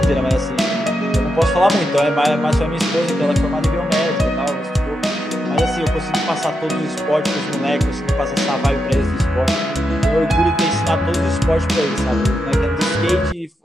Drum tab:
HH |xxxxxxxx|xxxxxxxx|xxxxxxxx|xxxxxxxx|
SD |--o---o-|--o---o-|--o---o-|--o---o-|
BD |oo--oo--|-o--oo-o|-o--oo--|----oo-o|

HH |xxxxxxxx|xxxxxxxx|
SD |--o---o-|--o---o-|
BD |oo--oo--|-o--oo--|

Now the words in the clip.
inteira, mas assim, eu não posso falar muito, então é mais, mais a minha esposa, que ela é formada em biomédica e tal, estudou. Mas assim, eu consegui passar todos os esportes para os moleques, consegui passar essa vibe para eles de esporte. Tenho orgulho de ter ensinado todos os esportes para eles, sabe? Os moleques andam de skate,